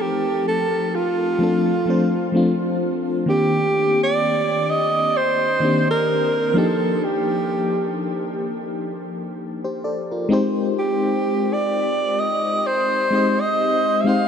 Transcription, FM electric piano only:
Already playing: F3 A3 C4 D#4 G4
1.39 F3 A3 C4 D4
1.43 A4
1.86 F3 A3 C4 D4
1.90 C5
2.32 F3 A3 C4 D4
2.37 F4
3.26 D#3 A#3 C4 D4
3.30 G4
5.60 D#3 A#3 C4 D4
5.65 G4
6.54 F3 A#3 D4 D#4
6.58 G4
9.64 G4 C5
9.84 A4 D5
10.11 F4 A#4
10.29 G#3 C4 D#4 G4
10.33 C5
13.11 G#3 C4 D#4 G4
13.15 D#5
14.04 G#3 C4 D#4 G4
14.09 C5

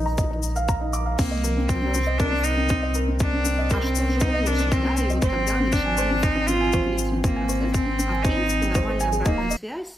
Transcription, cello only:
1.18 A#3
1.68 C4
2.18 D4
2.44 D#4
3.21 D4
3.71 C4
4.21 D#4
4.47 D4
4.73 C4
5.22 C4
5.72 D4
6.23 D#4
6.46 F4
7.23 A#3
7.73 C4
8.22 D#4
9.25 A#3

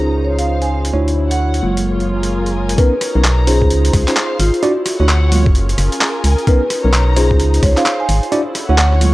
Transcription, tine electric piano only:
Already playing: C#4 D#4 F4 C5
0.94 D4 E4 F#4 C#5
1.63 F#3 G#3 A#3 F4
2.78 B3 C#4 D#4 A#4
3.16 B3 C#4 D#4 A#4
3.47 C#4 D#4 F4 C5
4.08 C#4 D#4 F4 C5
4.63 D4 E4 F#4 D5
5.00 D4 E4 F#4 C#5
5.32 F#3 G#3 A#3 F4
6.47 B3 C#4 D#4 A#4
6.85 B3 C#4 D#4 A#4
7.17 C#4 D#4 F4 C5
7.77 C#4 D#4 F4 C5
8.32 D4 E4 F#4 D5
8.69 D4 E4 F#4 C#5
9.01 F#3 G#3 A#3 F4

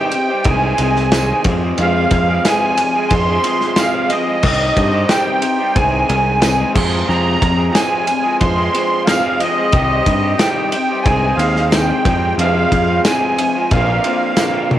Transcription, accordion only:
Already playing: G5
0.49 G#5
1.81 F5
2.45 G#5
3.09 C6
3.77 F5
4.09 D#5
5.08 G5
5.75 G#5
7.08 A#5
7.69 A#5
7.75 G#5
8.40 C6
9.05 F5
9.40 D#5
10.37 G5
10.71 G5
11.02 G5 G#5
11.36 F5
11.73 G5
12.40 F5
13.06 G#5
13.73 F5

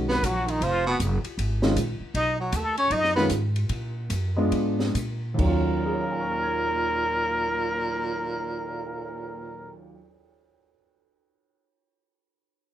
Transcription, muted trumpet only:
0.11 B4
0.25 F#4
0.50 D#4
0.64 F4
0.89 B3
2.16 D#5
2.40 F#4
2.56 A4
2.78 C#5
2.92 D#5
3.15 B4
5.40 A#4

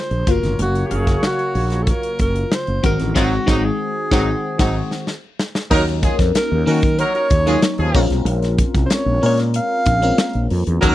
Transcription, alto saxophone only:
Already playing: C5
0.31 A#4
0.62 F#4
0.87 G4
0.95 G#4
1.27 F#4
1.83 A4
1.91 A#4
2.22 A#4
2.54 C5
2.86 A#4
3.17 F#4
3.64 G#4
6.37 A#4
6.68 A#4
6.99 C#5
8.86 C5
8.93 C#5
9.26 C#5
9.56 F5

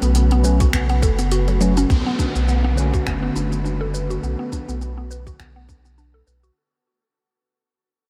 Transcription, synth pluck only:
0.02 B3
0.16 B3
0.32 B3
0.45 B4
0.61 F#4
0.74 B3
0.90 B3
1.03 A4
1.19 B3
1.32 F#4
1.48 F#3
1.61 F#3
1.77 C#4
1.90 B3
2.06 B3
2.19 D4
2.35 B3
2.48 B3
2.64 B3
2.77 B4
2.94 F#4
3.06 B3
3.23 B3
3.36 D4
3.52 B3
3.64 D4
3.81 A4
3.94 B4
4.10 F#4
4.23 B3
4.39 B3
4.52 D4
4.69 B3
4.81 B3
4.98 B3
5.11 B4
5.27 F#4
5.40 B3
5.56 B3
5.69 D4
5.85 B3
5.98 D4
6.14 A4
6.27 B4
6.43 F#4

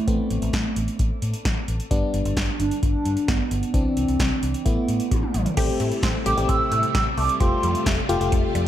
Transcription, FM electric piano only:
0.08 A3 B3 C4
1.91 G3 B3 D4
3.74 E3 C4 D4
4.65 A3 B3 E4
5.57 A3 C4 G4
6.26 A3 C4 G4
6.37 A3 C4 G4
7.40 A3 F4 G4
8.09 A3 F4 G4
8.21 A3 F4 G4

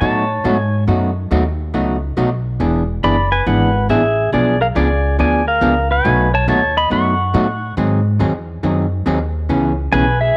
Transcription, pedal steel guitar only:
0.01 C#5 A5
0.57 G#5
3.04 D5 B5
3.32 B4 G#5
3.47 B4 F#5
3.90 G#4 E5
4.33 G#4 D5
4.61 A#4 F5
4.76 G#4 D5
5.20 D5 G#5
5.48 A#4 F5
5.91 B4 G#5
6.34 C#5 A5
6.49 C#5 A5
6.77 D#5 B5
6.92 F#5 C#6
9.93 B4 G#5
10.21 G#4 E5

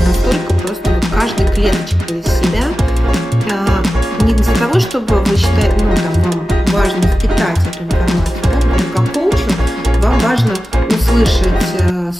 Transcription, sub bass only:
Already playing: F1
0.24 F1
0.49 F2
0.85 F1
1.12 F1
1.38 F1
1.65 F1
1.91 F2
2.26 F1
2.53 F1
2.79 A#1
3.06 A#1
3.32 A#2
3.67 A#1
3.94 A#1
4.20 A#1
4.47 A#1
4.73 A#2
5.08 F1
5.35 F2
5.61 F1
5.88 F1
6.14 F2
6.49 F1
6.77 F1
7.02 F1
7.29 F1
7.55 F2
7.91 F1
8.18 F1
8.44 A#1
8.71 A#1
8.97 A#2
9.32 A#1
9.59 A#1
9.85 A#1
10.12 A#1
10.38 A#2
10.73 A#1
11.00 A#1
11.26 F1
11.53 F1
11.79 F2

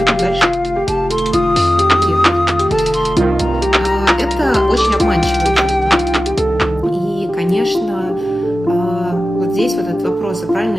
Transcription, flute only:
Already playing: F5
0.88 A5
1.11 C6
1.34 D#6
2.71 A5
2.94 C6
3.40 A#5
4.54 C6
4.77 D6
5.00 G5

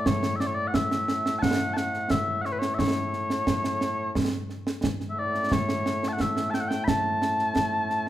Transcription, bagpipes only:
Already playing: A2 A3
0.07 C#5
0.36 E5
0.40 D5
0.47 C#5
0.55 D5
0.68 F#5
0.75 E5
1.39 F#5 A5
1.73 F#5 A5
2.11 E5
2.42 F#5
2.46 C#5
2.52 B4
2.59 C#5
2.74 E5
2.79 C#5
5.10 A2 A3 E5
5.19 D5
5.53 C#5
6.08 A5
6.13 F#5
6.21 E5
6.50 A5
6.54 G5
6.60 F#5
6.68 G5
6.84 A5 B5

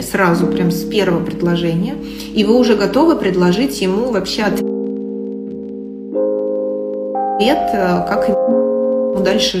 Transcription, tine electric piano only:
0.31 G#3 C#4
0.39 D#4 A#4
2.41 C#4 G#4
4.41 G#3 C4
4.48 G4 A#4
6.12 D#4 G#4 C5
7.15 G5
7.49 F5
7.82 D#5
8.16 C5
8.47 A#3 C#4
8.51 G#4 C5

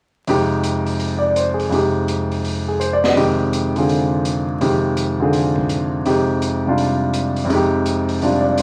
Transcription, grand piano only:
0.27 F2 C3 G#3 D#4 G4
1.19 D5
1.37 C5
1.54 G#4
1.70 F2 C3 G#3 D#4
1.75 G4
2.68 G#4
2.80 C5
2.93 D5
3.04 D#5
3.16 F2 C3 D#3 G#3 G4
3.76 D3 C4 F4 G#4
4.61 F2 C3 D#3 G#3 G4
5.20 D3 C4 F4 G#4
6.05 F2 C3 G#3 D#4 G4
6.66 C3 G3 D4 F4
7.45 F2 C3
7.50 G#3 D#4
7.55 G4
8.21 C3 G3 D4 F4
8.41 D5

